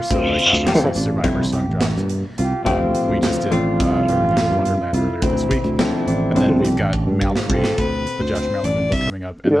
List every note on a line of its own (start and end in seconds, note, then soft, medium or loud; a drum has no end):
0.00 2.11 F4 medium
0.10 0.37 D2 medium
0.10 0.61 C4 medium
0.10 kick medium
0.10 closed hi-hat medium
0.39 closed hi-hat medium
0.53 0.79 D2 medium
0.67 0.87 F3 medium
0.67 0.87 A3 medium
0.67 0.92 C4 medium
0.67 0.87 C4 medium
0.67 0.87 G4 medium
0.67 snare loud
0.67 closed hi-hat medium
0.96 1.22 A1 medium
0.96 1.46 D4 medium
0.96 closed hi-hat medium
1.24 1.63 C2 loud
1.24 1.44 F3 medium
1.24 1.44 A3 medium
1.24 1.44 C4 medium
1.24 1.44 E4 medium
1.24 kick loud
1.24 closed hi-hat medium
1.52 2.03 G4 medium
1.52 closed hi-hat medium
1.68 1.94 A1 medium
1.81 snare loud
1.81 closed hi-hat medium
1.97 2.22 G2 medium
2.09 closed hi-hat medium
2.37 2.52 C2 medium
2.37 2.63 F4 medium
2.37 2.64 G4 loud
2.37 closed hi-hat medium
2.65 2.92 D2 medium
2.65 3.46 F3 medium
2.65 3.46 A3 medium
2.65 3.46 C4 medium
2.65 3.17 C4 medium
2.65 3.19 F4 loud
2.65 3.46 G4 medium
2.65 kick medium
2.65 closed hi-hat medium
2.95 closed hi-hat medium
3.09 3.35 D2 medium
3.22 3.49 C4 medium
3.22 4.96 F4 loud
3.22 snare loud
3.22 closed hi-hat medium
3.51 3.78 A1 medium
3.51 4.31 F3 medium
3.51 4.31 A3 medium
3.51 4.31 C4 medium
3.51 4.02 D4 medium
3.51 4.31 F4 medium
3.51 closed hi-hat medium
3.80 4.19 C2 loud
3.80 kick loud
3.80 closed hi-hat medium
4.08 4.59 G4 medium
4.08 closed hi-hat medium
4.22 4.49 A1 medium
4.37 snare loud
4.37 closed hi-hat medium
4.51 4.77 G2 medium
4.65 closed hi-hat medium
4.93 5.06 C2 medium
4.93 5.81 E4 medium
4.93 5.19 F4 medium
4.93 closed hi-hat medium
5.22 5.48 D2 medium
5.22 5.73 C4 medium
5.22 kick medium
5.22 closed hi-hat medium
5.51 kick medium
5.51 closed hi-hat medium
5.65 5.91 D2 medium
5.79 6.34 F3 medium
5.79 6.34 A3 medium
5.79 6.04 C4 medium
5.79 6.34 C4 medium
5.79 6.09 D4 medium
5.79 6.59 E4 medium
5.79 snare loud
5.79 closed hi-hat medium
6.07 6.33 A1 medium
6.07 6.67 C4 medium
6.07 6.58 D4 medium
6.07 closed hi-hat medium
6.35 6.75 C2 medium
6.35 6.76 F3 medium
6.35 6.76 A3 medium
6.35 6.76 C4 medium
6.35 6.76 D4 medium
6.35 closed hi-hat medium
6.65 7.23 D4 medium
6.65 7.15 G4 medium
6.65 closed hi-hat medium
6.79 7.05 A1 medium
6.93 kick medium
7.07 7.33 G2 medium
7.21 kick medium
7.36 snare medium
7.49 7.63 C2 medium
7.49 7.77 C4 medium
7.49 7.75 F4 medium
7.49 7.81 A4 medium
7.49 kick medium
7.64 snare medium
7.78 8.04 D2 medium
7.78 8.29 C4 medium
7.78 8.23 B4 medium
7.78 kick medium
7.78 closed hi-hat medium
8.07 closed hi-hat medium
8.21 8.47 D2 medium
8.21 8.66 C5 medium
8.35 8.60 C4 medium
8.35 closed hi-hat medium
8.63 8.90 A1 medium
8.63 9.10 D4 medium
8.63 8.94 D5 medium
8.63 closed hi-hat medium
8.92 9.10 C2 medium
8.92 9.10 E5 medium
8.92 kick medium
8.92 closed hi-hat medium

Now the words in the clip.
So like obviously Survivor Song dropped. Um, we just did uh, a review of Wonderland earlier this week, and then mm-hmm. we've got Malorie, the Josh Malerman book coming up, and yep.